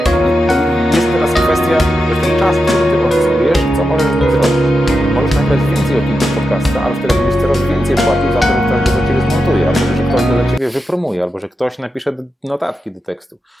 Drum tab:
HH |xxxxxxxx|xxxxxxxx|xxxxxxxx|
SD |--o---o-|--o---o-|--o---o-|
BD |o--oo---|o--oo--o|o--oo---|